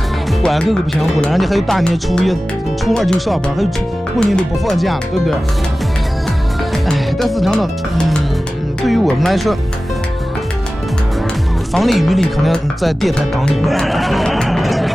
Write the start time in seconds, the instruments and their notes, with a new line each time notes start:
0.00 fretless electric bass C#2, nylon-string guitar G3 A#3 D4 A4
0.14 nylon-string guitar A#3 D4 A4
0.30 fretless electric bass D2, nylon-string guitar D3 F3 A3 D4 A4
0.45 nylon-string guitar A3 D4 A4, clap
0.53 fretless electric bass D2
0.61 nylon-string guitar A3 D4 A4, clap
0.69 fretless electric bass D2
0.92 muted nylon-string guitar stroke, clap
0.98 nylon-string guitar F3 A3 D4 A4
1.03 nylon-string guitar F3 A3 D4 A4
1.07 fretless electric bass D2, nylon-string guitar D3 F3 A3 D4 A4
1.23 fretless electric bass C#2, nylon-string guitar F3 A3 D4 F4 A4, clap
1.40 fretless electric bass A1, nylon-string guitar A3 D4 A4
1.54 fretless electric bass A1, nylon-string guitar A2 E3 A3 C#4 E4
1.71 nylon-string guitar A3 C#4 E4 G4, clap
1.86 muted nylon-string guitar stroke, clap
2.02 fretless electric bass E2, nylon-string guitar A3 C#4 E4 A4
2.10 fretless electric bass A1
2.18 nylon-string guitar E3 A3 C#4 E4 A#4, clap
2.33 fretless electric bass A1, nylon-string guitar A3 C#4 E4 A4
2.49 nylon-string guitar G2 G4, muted nylon-string guitar stroke, clap
2.64 fretless electric bass A1, nylon-string guitar A2 A3 C#4 E4 A4
2.80 fretless electric bass A#1, nylon-string guitar A#2 D3 A#3 D4 F4 A#4
2.97 nylon-string guitar A#3 D4 F4 C#5, clap
3.13 nylon-string guitar D5, muted nylon-string guitar stroke, clap
3.28 fretless electric bass F2, nylon-string guitar A#3 D4 F4
3.37 fretless electric bass A#1
3.44 nylon-string guitar D3 F3 A#3 D4 F4, clap
3.60 fretless electric bass A#1, nylon-string guitar A#3 D4 F4
3.75 nylon-string guitar A#4, muted nylon-string guitar stroke, clap
3.91 fretless electric bass F2, nylon-string guitar A#3 D4 F4
4.07 fretless electric bass F1, nylon-string guitar C3 F3 A3 C4 F4 A4
4.22 nylon-string guitar A#4, clap
4.30 nylon-string guitar F3 A3 C4 F4
4.34 nylon-string guitar F3 A3 C4 F4
4.39 nylon-string guitar C3 F3 A3 C4 F4, clap
4.54 fretless electric bass C2, nylon-string guitar A3 C4 F4 C5
4.62 fretless electric bass F1
4.69 nylon-string guitar C3 D5, muted nylon-string guitar stroke, clap
4.85 fretless electric bass F1, nylon-string guitar C5
5.01 nylon-string guitar F3 A3 C4 F4 A#4, clap
5.16 fretless electric bass C2, nylon-string guitar A3 C4 F4 C5
5.32 fretless electric bass D2, nylon-string guitar D3 A3 D4 E4 C#5
5.48 nylon-string guitar D5, clap
5.55 nylon-string guitar D3 A3 D4 E4
5.60 nylon-string guitar D3 A3 D4 E4
5.64 nylon-string guitar D3 A3 D4 E4 E5, clap
5.79 fretless electric bass A1, nylon-string guitar A3 D4 E4 A4
5.88 fretless electric bass D2
5.95 nylon-string guitar A3, muted nylon-string guitar stroke, clap
6.12 fretless electric bass D2
6.26 nylon-string guitar D3 A3 D4 E4 E5, clap
6.42 fretless electric bass A1, nylon-string guitar A3 D4 E4
6.58 fretless electric bass A1, nylon-string guitar E3 A3 C#4 E4 A4
6.65 nylon-string guitar E3 A3 C#4 E4
6.69 nylon-string guitar E3 A3 C#4 E4
6.74 nylon-string guitar E3 A3 C#4 E4, clap
6.89 nylon-string guitar A3 C#4 E4 E5, clap
7.06 fretless electric bass E2, nylon-string guitar C#5
7.14 fretless electric bass A1
7.21 nylon-string guitar E3, muted nylon-string guitar stroke, clap
7.37 fretless electric bass A1
7.47 nylon-string guitar D5
7.53 nylon-string guitar E3 A3 C#4 E4, clap
7.68 fretless electric bass E2, nylon-string guitar A3 C#4 E4 E5
7.84 fretless electric bass A#1, nylon-string guitar A#2 D3 A#3 D4 F4 D5
7.91 nylon-string guitar D3 A#3 D4 F4
7.95 nylon-string guitar D3 A#3 D4 F4
8.00 nylon-string guitar D3 A#3 D4 F4 C#5, clap
8.14 nylon-string guitar A#3 D4 F4 A#4, clap
8.30 fretless electric bass F2, nylon-string guitar A4
8.39 fretless electric bass A#1
8.46 nylon-string guitar F3 A#4, muted nylon-string guitar stroke, clap
8.63 fretless electric bass A#1
8.78 nylon-string guitar D3 A#3 D4 F4 G4, clap
8.94 fretless electric bass F2, nylon-string guitar E3 A#3 D4 F4
9.10 fretless electric bass F1, nylon-string guitar F3 A3 F4, muted nylon-string guitar stroke
9.26 nylon-string guitar F3 A3 C4 F4 G4, clap
9.32 nylon-string guitar F3 A3 C4 F4
9.36 nylon-string guitar F3 A3 C4 F4
9.41 nylon-string guitar C3 F3 A3 C4 F4, clap
9.56 fretless electric bass C2, nylon-string guitar A3 C4 F4 A4
9.65 fretless electric bass F1
9.72 nylon-string guitar C3 F3 A3 C4 F4 A#4, clap
9.89 fretless electric bass F1, nylon-string guitar C5
10.04 nylon-string guitar F4, muted nylon-string guitar stroke, clap
10.20 fretless electric bass C2
10.35 fretless electric bass D2, nylon-string guitar D3 A4, muted nylon-string guitar stroke
10.51 nylon-string guitar G4, clap
10.58 nylon-string guitar D3 A3 D4 E4
10.62 nylon-string guitar D3 A3 D4 E4
10.66 nylon-string guitar D3 A3 D4 E4, clap
10.82 fretless electric bass A1, nylon-string guitar A3 D4 E4 A4
10.91 fretless electric bass A#1
10.97 fretless electric bass A1, nylon-string guitar A2 E3 A3 C#4 E4, clap
11.14 fretless electric bass A1, nylon-string guitar C#4
11.29 nylon-string guitar E4, muted nylon-string guitar stroke, clap
11.46 fretless electric bass E2, nylon-string guitar E4
11.61 fretless electric bass A1, muted nylon-string guitar stroke
11.77 nylon-string guitar E3 A3 C#4 A4, clap
11.83 fretless electric bass A1, nylon-string guitar E3 A3 C#4 A4
11.88 nylon-string guitar E3 A3 C#4 A4
11.92 nylon-string guitar C#3 E3 A3 C#4 A4, clap
12.00 fretless electric bass A1
12.08 nylon-string guitar A3 C#4 A4
12.23 nylon-string guitar C#3 E3 A3 C#4 A4, clap
12.39 fretless electric bass A1
12.55 fretless electric bass A1, muted nylon-string guitar stroke, clap
12.86 fretless electric bass A1, muted nylon-string guitar stroke
13.01 nylon-string guitar A3 C#4 A4, clap
13.07 fretless electric bass A1, nylon-string guitar E3 A3 C#4 A4
13.12 nylon-string guitar E3 A3 C#4 A4
13.17 nylon-string guitar C#3 E3 A3 C#4 A4, clap
13.24 fretless electric bass A1
13.32 nylon-string guitar A3 C#4 A4
13.48 nylon-string guitar C#3 E3 A3 C#4 A4, clap
13.63 fretless electric bass A1
13.79 fretless electric bass A1, muted nylon-string guitar stroke, clap
14.10 fretless electric bass G1, nylon-string guitar D3 G3 A#3 D4 A4
14.25 nylon-string guitar A#3 D4 A4, clap
14.33 fretless electric bass G1
14.41 muted nylon-string guitar stroke, clap
14.49 fretless electric bass G1
14.57 nylon-string guitar G3 A#3 D4 A4
14.64 nylon-string guitar G3 A#3 D4 A4
14.69 nylon-string guitar G3 A#3 D4 A4